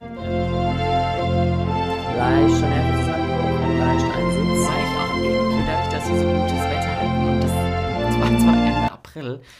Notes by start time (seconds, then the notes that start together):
Already playing: A#3
0.18 F1 F2 A3 F4 C5 F5
0.69 C4 A4 F5
1.17 F1 F2 A3 F4 C5
1.67 C4 A4 F5 A5
2.17 E1 E2 E4 G4 C5 G5
2.66 C4 E4 G4 E5
3.15 E1 E2 E4 G4 C5
3.65 C4 E4 G4 E5 A#5
4.12 F1 F2 A3 F4 C5 C6
4.62 C4 A4 F5
5.09 F1 F2 A3 F4 C5
5.57 C4 A4 F5 A5
6.05 F1 F2 A3 F4 C5 G5
6.54 C4 A4 F5
6.99 F1 F2 A3 F4 C5
7.49 C4 A4 F5
7.94 A#1 A#2 A3 D4 F4 D5 A5
8.44 A#3 D4 F4 F5